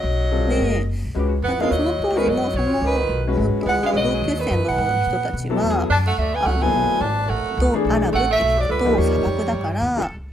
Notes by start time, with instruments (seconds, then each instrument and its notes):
Already playing: tenor saxophone F#3, soprano saxophone D#5
0.03 upright bass B1
0.31 grand piano G3 C4 F4 A4
0.48 grand piano G#3 C#4 F#4 A#4
0.59 upright bass F#1
1.04 upright bass B1
1.15 upright bass C#2, grand piano G#3 C#4 F#4 B4
1.42 upright bass F2, tenor saxophone B3, soprano saxophone F#5
1.60 tenor saxophone G#3, grand piano B3 F4 A#4 D#5, soprano saxophone F5
1.70 upright bass D#2, tenor saxophone F#3, soprano saxophone D#5
1.99 upright bass C#2
2.16 tenor saxophone D#3, grand piano G#3 C#4 F#4 A#4, soprano saxophone B4
2.26 upright bass F#2, tenor saxophone F#3, soprano saxophone D#5
2.53 upright bass B1, tenor saxophone F#3, soprano saxophone C#5
2.72 muted upright bass stroke
2.82 upright bass C#2, tenor saxophone D#3
2.87 soprano saxophone B4
3.09 upright bass B1
3.27 grand piano G#3 C#4 F#4 B4
3.37 upright bass G#1
3.55 muted upright bass stroke
3.66 upright bass C#2, tenor saxophone B3, soprano saxophone F#5
3.83 tenor saxophone G#3, grand piano G#3 C#4 F#4 B4, soprano saxophone F5, muted upright bass stroke
3.93 upright bass B1, tenor saxophone F#3
3.97 soprano saxophone D#5
4.21 upright bass D#2
4.39 tenor saxophone D#3, soprano saxophone B4
4.50 upright bass F#2
4.60 upright bass C#2
4.66 upright bass B1, tenor saxophone B3, soprano saxophone F#5
4.78 upright bass G#2
5.06 upright bass A#2
5.33 upright bass B2
5.50 grand piano F#3 B3 E4 A4
5.62 upright bass E2
5.90 upright bass F#2, tenor saxophone D4, soprano saxophone A5
6.07 tenor saxophone A3, soprano saxophone F#5
6.17 upright bass D2, tenor saxophone A3, soprano saxophone E5
6.34 tenor saxophone B3, soprano saxophone G#5
6.45 upright bass C#2, tenor saxophone A3, soprano saxophone F#5
6.62 grand piano F#3 B3 E4 A4, tenor saxophone B3, soprano saxophone G#5
6.73 upright bass B1
6.91 muted upright bass stroke
7.01 upright bass G#1, tenor saxophone D4, soprano saxophone A5
7.29 upright bass A1, tenor saxophone A3, soprano saxophone F#5
7.46 muted upright bass stroke
7.57 upright bass C#2
7.73 grand piano E3 A3 D4 G#4, muted upright bass stroke
7.84 upright bass B1
8.13 upright bass A1, tenor saxophone A3, soprano saxophone F#5
8.31 tenor saxophone A3, soprano saxophone E5
8.41 upright bass B1
8.59 tenor saxophone F#3, soprano saxophone D5
8.69 upright bass C#2, tenor saxophone D3, soprano saxophone B4
8.85 grand piano F3 A#3 D#4 G4
8.98 upright bass D#2, tenor saxophone G3, soprano saxophone C#5
9.25 upright bass F2
9.53 upright bass G2
9.80 upright bass D#2
9.97 grand piano D#3 G3 G#3 C#4 F4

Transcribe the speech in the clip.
で多分その当時もその、うんと、同級生の人たちはあのどうアラブって聞くと砂漠だから